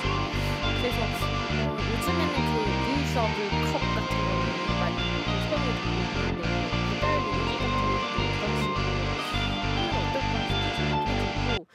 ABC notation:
X:1
M:4/4
L:1/16
Q:1/4=104
K:Gm
V:1 name="Clean electric guitar"
d4 f4 d6 c2 | B6 A2 B2 c6 | d2 f2 e2 d6 z2 d2 | c3 B c3 d B3 c d3 e |
f3 g a3 g f3 a g3 f |]
V:2 name="Distorted electric guitar" clef=bass
[G,,D,G,B,D]2 [D,G,B,D]2 [G,,D,G,B,D]2 [D,G,B,D]3 [G,B,D] [D,G,B,D]2 [G,,D,G,B,D]2 [D,G,B,D] [G,B,D] | [E,G,B,E]2 [E,G,B,E]2 [E,G,B,E]2 [E,G,B,E]3 [G,B,E] [E,G,B,E]2 [E,G,B,E]2 [E,G,B,E] [G,B,E] | [B,,D,F,B,D]2 [D,F,B,D]2 [B,,D,F,B,D]2 [D,F,B,D]3 [F,B,D] [D,F,B,D]2 [B,,D,F,B,D]2 [D,F,B,D] [F,B,D] | [G,,D,G,B,D]2 [D,G,B,D]2 [G,,D,G,B,D]2 [D,G,B,D]3 [G,B,D] [D,G,B,D]2 [G,,D,G,B,D]2 [D,G,B,D] [G,B,D] |
[G,,D,G,B,D]2 [D,G,B,D]2 [G,,D,G,B,D]2 [D,G,B,D]3 [G,B,D] [D,G,B,D]2 [G,,D,G,B,D]2 [D,G,B,D] [G,B,D] |]
V:3 name="Fingered electric bass" clef=bass
G,,,2 G,,,2 G,,,2 G,,,2 G,,,2 D,,2 G,,,2 F,,2 | E,,2 C,,2 E,,4 E,,2 B,,,2 A,,,4 | B,,,2 B,,,2 B,,,2 B,,,2 B,,,2 F,,,2 B,,,2 B,,,2 | G,,,2 F,,,2 G,,,4 G,,,2 D,,2 G,,,4 |
G,,,2 G,,,2 G,,,2 G,,,2 G,,,2 D,,2 G,,,2 G,,,2 |]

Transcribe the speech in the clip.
맞아요. 그래서 어 요즘에는 그 리유저블 컵 같은 거는 음. 많이 또 사용이 되고 있는데 배달 용기 같은 것도 그런 식으로 하면 어떨까 싶은 생각도 들고